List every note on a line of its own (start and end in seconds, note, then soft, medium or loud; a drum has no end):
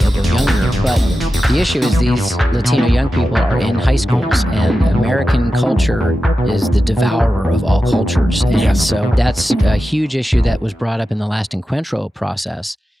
0.00 0.30 E1 loud
0.00 0.08 E2 medium
0.00 kick loud
0.00 closed hi-hat medium
0.00 closed hi-hat loud
0.00 tambourine medium
0.14 0.20 E2 medium
0.14 tambourine soft
0.24 0.40 E2 loud
0.24 closed hi-hat medium
0.24 open hi-hat loud
0.38 0.66 E1 medium
0.38 0.47 E1 medium
0.38 closed hi-hat soft
0.38 tambourine medium
0.48 0.56 E3 loud
0.48 kick loud
0.48 snare loud
0.48 clap loud
0.48 closed hi-hat medium
0.48 mid tom medium
0.48 tambourine medium
0.61 0.70 B2 loud
0.61 closed hi-hat soft
0.61 tambourine soft
0.72 0.89 D1 medium
0.72 0.84 G2 medium
0.72 closed hi-hat medium
0.72 open hi-hat loud
0.86 0.98 F2 medium
0.86 closed hi-hat soft
0.86 tambourine medium
0.96 1.13 E1 medium
0.96 1.11 E2 medium
0.96 kick loud
0.96 snare loud
0.96 closed hi-hat medium
0.96 mid tom medium
0.96 tambourine medium
1.10 1.19 G2 medium
1.10 tambourine soft
1.20 1.50 E1 medium
1.20 1.28 E3 medium
1.20 closed hi-hat medium
1.20 open hi-hat loud
1.34 1.40 E2 loud
1.34 closed hi-hat soft
1.34 tambourine medium
1.44 1.56 E1 loud
1.44 kick loud
1.44 snare loud
1.44 clap loud
1.44 closed hi-hat medium
1.44 tambourine medium
1.58 1.65 D1 loud
1.58 1.64 E2 medium
1.58 closed hi-hat soft
1.58 tambourine soft
1.68 1.73 E2 medium
1.68 closed hi-hat medium
1.68 open hi-hat loud
1.82 1.88 D3 medium
1.82 closed hi-hat medium
1.82 closed hi-hat soft
1.82 mid tom loud
1.82 tambourine medium
1.92 2.00 E3 loud
1.92 kick loud
1.92 closed hi-hat medium
2.06 2.15 B2 loud
2.16 2.28 G2 medium
2.16 open hi-hat loud
2.30 2.42 F2 medium
2.30 closed hi-hat medium
2.40 2.56 E2 medium
2.40 kick loud
2.40 clap loud
2.40 closed hi-hat medium
2.54 2.63 G2 medium
2.54 closed hi-hat soft
2.64 2.76 B2 loud
2.64 open hi-hat loud
2.78 2.87 E3 medium
2.78 snare medium
2.78 closed hi-hat soft
2.88 2.96 E2 loud
2.88 kick loud
2.88 closed hi-hat medium
3.02 3.08 E2 medium
3.12 3.28 E2 loud
3.12 open hi-hat loud
3.26 3.35 E1 medium
3.26 closed hi-hat soft
3.36 3.44 E3 loud
3.36 kick loud
3.36 clap loud
3.36 closed hi-hat medium
3.50 3.59 B2 loud
3.50 closed hi-hat soft
3.60 3.72 G2 medium
3.60 open hi-hat loud
3.74 3.86 F2 medium
3.74 closed hi-hat medium
3.84 4.00 E2 medium
3.84 kick loud
3.84 closed hi-hat medium
3.98 4.07 G2 medium
4.08 4.20 B2 loud
4.08 open hi-hat loud
4.22 4.31 E3 medium
4.22 closed hi-hat medium
4.32 4.40 E2 loud
4.32 kick loud
4.32 clap loud
4.32 closed hi-hat medium
4.32 mid tom medium
4.46 4.52 E2 medium
4.46 closed hi-hat soft
4.56 4.72 E2 loud
4.56 open hi-hat medium
4.70 4.79 E1 medium
4.70 snare medium
4.70 closed hi-hat medium
4.80 4.88 E3 loud
4.80 kick loud
4.80 closed hi-hat medium
4.80 mid tom medium
4.94 5.03 B2 loud
5.04 5.16 G2 medium
5.04 open hi-hat loud
5.18 5.30 F2 medium
5.18 closed hi-hat soft
5.28 5.44 E2 medium
5.28 kick loud
5.28 clap loud
5.28 closed hi-hat medium
5.42 5.51 G2 medium
5.42 closed hi-hat soft
5.52 5.64 B2 loud
5.52 open hi-hat loud
5.66 5.75 E3 medium
5.66 closed hi-hat medium
5.66 mid tom medium
5.76 5.84 E2 loud
5.76 kick loud
5.76 closed hi-hat medium
5.90 5.96 E2 medium
6.00 6.16 E2 loud
6.00 open hi-hat loud
6.14 6.23 E1 medium
6.14 closed hi-hat medium
6.24 6.32 E3 loud
6.24 kick loud
6.24 clap loud
6.24 closed hi-hat medium
6.38 6.47 B2 loud
6.38 closed hi-hat soft
6.48 6.60 G2 medium
6.48 open hi-hat loud
6.62 6.74 F2 medium
6.62 snare medium
6.62 closed hi-hat medium
6.72 6.88 E2 medium
6.72 kick loud
6.72 closed hi-hat medium
6.86 6.95 G2 medium
6.96 7.08 B2 loud
6.96 open hi-hat loud
7.10 7.19 E3 medium
7.10 closed hi-hat medium
7.20 7.28 E2 loud
7.20 kick loud
7.20 clap loud
7.20 closed hi-hat medium
7.34 7.40 E2 medium
7.34 closed hi-hat soft
7.44 7.60 E2 loud
7.44 open hi-hat loud
7.58 7.67 E1 medium
7.58 closed hi-hat medium
7.69 7.76 E3 medium
7.69 kick loud
7.69 closed hi-hat medium
7.82 7.91 B2 loud
7.82 closed hi-hat soft
7.92 8.04 G2 medium
7.92 snare medium
7.92 open hi-hat loud
8.06 8.18 F2 medium
8.06 closed hi-hat medium
8.16 8.32 E2 medium
8.16 kick loud
8.16 clap loud
8.16 closed hi-hat medium
8.16 mid tom medium
8.30 8.39 G2 medium
8.30 closed hi-hat soft
8.40 8.52 B2 loud
8.40 kick medium
8.40 open hi-hat loud
8.54 8.63 E3 medium
8.54 snare medium
8.54 open hi-hat medium
8.64 8.72 E2 loud
8.64 kick loud
8.64 mid tom medium
8.78 8.84 E2 medium
8.78 closed hi-hat soft
8.88 8.96 E2 medium
8.88 open hi-hat loud
9.02 9.11 B2 medium
9.12 kick loud
9.12 clap loud
9.26 9.30 G2 loud
9.36 9.41 E2 medium
9.36 open hi-hat loud
9.50 9.54 B2 medium
9.50 snare medium
9.50 closed hi-hat medium
9.50 mid tom medium
9.61 9.75 E1 medium
9.61 9.75 E2 medium
9.61 kick loud
10.32 10.55 E1 loud
10.32 10.55 E2 loud
10.32 kick loud